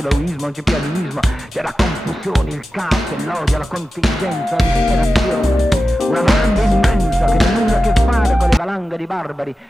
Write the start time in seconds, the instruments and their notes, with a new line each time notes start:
0.11 kick, closed hi-hat
0.27 closed hi-hat
0.39 closed hi-hat
0.55 closed hi-hat
0.67 kick, snare, clap
0.83 closed hi-hat
0.95 closed hi-hat
1.11 closed hi-hat
1.23 kick, closed hi-hat
1.39 closed hi-hat
1.51 closed hi-hat
1.67 closed hi-hat
1.79 kick, snare, clap
1.95 closed hi-hat
2.07 closed hi-hat
2.23 closed hi-hat
2.35 kick, closed hi-hat
2.51 closed hi-hat
2.63 closed hi-hat
2.79 closed hi-hat
2.91 kick, snare, clap
3.07 closed hi-hat
3.19 closed hi-hat
3.35 closed hi-hat
3.47 kick, closed hi-hat
3.63 closed hi-hat
3.76 closed hi-hat
3.91 closed hi-hat
4.03 kick, snare, clap
4.20 closed hi-hat
4.27 soft synth lead G5
4.31 soft synth lead F5, closed hi-hat
4.47 closed hi-hat
4.59 analog synth bass F1, kick, crash
4.75 tine electric piano A#3 C4 D#4 G4, closed hi-hat
4.88 analog synth bass F1, closed hi-hat
5.03 soft synth lead D#5, closed hi-hat
5.16 kick, snare, clap
5.31 tine electric piano A#3 C4 D#4 G4, closed hi-hat
5.43 analog synth bass C2, soft synth lead D5, closed hi-hat
5.59 closed hi-hat
5.72 analog synth bass A#1, soft synth lead C5, kick, closed hi-hat
5.88 closed hi-hat
5.99 tine electric piano A#3 C4 D#4 G4, closed hi-hat
6.16 closed hi-hat
6.28 analog synth bass G1, soft synth lead D#5, kick, snare, clap
6.44 closed hi-hat
6.56 analog synth bass G1, soft synth lead F5, open hi-hat
6.71 tine electric piano A#3 C4 D#4 G4, closed hi-hat
6.84 analog synth bass F1, kick, closed hi-hat
7.00 closed hi-hat
7.12 analog synth bass F1, closed hi-hat
7.27 tine electric piano A#3 C4 D#4 A4, closed hi-hat
7.40 kick, snare, clap
7.56 closed hi-hat
7.68 analog synth bass F1, closed hi-hat
7.84 closed hi-hat
7.96 analog synth bass C2, tine electric piano A#3 C4 D#4 G4, kick, closed hi-hat
8.13 closed hi-hat
8.24 analog synth bass A#1, soft synth lead G5, closed hi-hat
8.41 closed hi-hat
8.52 analog synth bass F1, tine electric piano A#3 C4 D#4 G4, kick, snare, clap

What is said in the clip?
laoismo, non c'è più animismo, c'è la confusione, il caos, l'odio, la contingenza, la disperazione. Una valanga immensa che non ha nulla a che fare con le valanghe di barbari